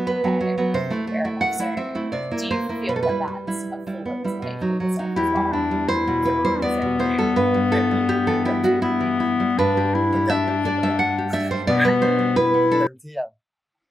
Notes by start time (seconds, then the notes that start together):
Already playing: F#3 B3
0.07 B4
0.24 F#3 B3
0.41 F#3
0.58 F#3 B3
0.74 C3 C5
0.90 A3 E4
1.07 A3
1.25 A3 E4
1.41 F#5
1.59 A3 E4
1.77 C4 E5
1.95 A3 E4
2.12 C3 D5
2.31 A#3 E4
2.51 A#3 C5
2.69 A#3 E4
2.89 B2 B4
2.96 A4
3.03 B4
3.08 G3 E4
3.28 G3
3.47 G3 E4
3.87 G3 E4
4.05 B3
4.24 G3 E4
4.42 B2
4.61 F#3 D#4
4.80 F#3
4.99 F#3 D#4
5.16 E2 E4 G4
5.36 G3
5.53 D4 E4
5.71 G3
5.88 E4 C5
6.07 B2
6.25 E4 B4
6.45 G3 C5
6.62 B3 D5
6.82 B2
6.99 E4 C5
7.18 G3 A4
7.36 G2 B4
7.54 G3
7.72 E4 A4
7.91 G3
8.09 G4
8.27 E3 A4
8.45 E4 G4
8.63 G3 F#4
8.82 B3 E4
9.01 E3
9.20 E4
9.40 G3
9.58 G2 D4 B4
9.77 G4
9.95 D4 E4
10.12 G3
10.30 D4 E5
10.47 G4
10.65 D4 D5
10.83 G3 E5
10.99 F#5
11.18 G4
11.33 D4 E5
11.51 G3 C5
11.67 B2 B3 D5
11.84 G3 B4
12.02 D4 C5
12.19 G3
12.36 E4 B4
12.54 B3
12.71 D4 A4